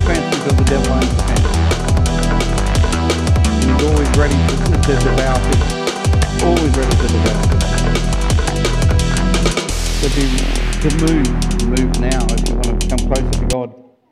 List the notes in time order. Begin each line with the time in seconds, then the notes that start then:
Already playing: E1 E3 G3 B3 G4
0.06 cross-stick
0.15 closed hi-hat
0.32 snare, closed hi-hat, ride
0.41 cross-stick, closed hi-hat
0.50 kick, closed hi-hat
0.58 kick
0.67 G1, closed hi-hat, ride
0.84 B1, closed hi-hat
1.02 snare, closed hi-hat, ride
1.10 kick, closed hi-hat
1.19 G1, closed hi-hat
1.28 closed hi-hat
1.36 E1 E4, kick, closed hi-hat, ride
1.45 cross-stick
1.54 E2, closed hi-hat
1.71 E1, snare, closed hi-hat, ride
1.80 cross-stick, closed hi-hat
1.88 kick, closed hi-hat
1.97 kick
2.06 closed hi-hat, ride
2.23 closed hi-hat
2.32 cross-stick
2.40 snare, closed hi-hat, ride
2.49 closed hi-hat
2.58 G1, closed hi-hat
2.66 closed hi-hat
2.75 E1, kick, closed hi-hat, ride
2.84 cross-stick
2.92 E2, closed hi-hat
3.10 snare, closed hi-hat, ride
3.18 cross-stick, closed hi-hat
3.27 kick, closed hi-hat
3.36 kick
3.44 D2, closed hi-hat, ride
3.62 closed hi-hat
3.79 snare, closed hi-hat, ride
3.88 kick, closed hi-hat
3.96 B1, closed hi-hat
4.05 closed hi-hat
4.14 E1 G4, kick, closed hi-hat, ride
4.23 cross-stick
4.31 E2, closed hi-hat
4.49 E1, snare, closed hi-hat, ride
4.57 cross-stick, closed hi-hat
4.66 kick, closed hi-hat
4.75 kick
4.83 closed hi-hat, ride
5.01 closed hi-hat
5.09 cross-stick
5.18 snare, closed hi-hat, ride
5.27 closed hi-hat
5.35 G1, closed hi-hat
5.44 closed hi-hat
5.53 E1, kick, closed hi-hat, ride
5.61 cross-stick
5.70 closed hi-hat
5.87 snare, closed hi-hat, ride
5.96 cross-stick, closed hi-hat
6.05 kick, closed hi-hat
6.13 kick
6.22 G1, closed hi-hat, ride
6.39 B1, closed hi-hat
6.57 snare, closed hi-hat, ride
6.65 kick, closed hi-hat
6.74 G1, closed hi-hat
6.83 closed hi-hat
6.91 E1 E4, kick, closed hi-hat, ride
7.00 cross-stick
7.09 E2, closed hi-hat
7.26 E1, snare, closed hi-hat, ride
7.35 cross-stick, closed hi-hat
7.43 kick, closed hi-hat
7.52 kick
7.61 closed hi-hat, ride
7.78 closed hi-hat
7.87 cross-stick
7.95 snare, closed hi-hat, ride
8.04 closed hi-hat
8.13 G1, closed hi-hat
8.21 closed hi-hat
8.30 E1, kick, closed hi-hat, ride
8.39 cross-stick
8.47 G1, closed hi-hat
8.56 closed hi-hat
8.65 E1, snare, closed hi-hat, ride
8.73 cross-stick, closed hi-hat
8.82 kick, closed hi-hat
8.91 kick
8.99 closed hi-hat, ride
9.17 F#1, closed hi-hat
9.34 snare, closed hi-hat, ride
9.43 snare, closed hi-hat
9.51 closed hi-hat
9.57 snare, closed hi-hat
9.69 E1 E3 G3 B3 F#4, closed hi-hat, downlifter
9.86 closed hi-hat
10.03 closed hi-hat
10.12 closed hi-hat
10.21 closed hi-hat
10.38 closed hi-hat
10.55 closed hi-hat
10.73 closed hi-hat
10.81 closed hi-hat
10.90 closed hi-hat
10.99 closed hi-hat
11.07 closed hi-hat
11.25 closed hi-hat
11.42 closed hi-hat
11.51 closed hi-hat
11.60 closed hi-hat
11.77 closed hi-hat
11.94 closed hi-hat
12.12 closed hi-hat
12.20 closed hi-hat
12.29 closed hi-hat
12.38 closed hi-hat
12.46 closed hi-hat
12.64 closed hi-hat
12.81 closed hi-hat
12.90 closed hi-hat
12.98 closed hi-hat
13.16 closed hi-hat
13.33 closed hi-hat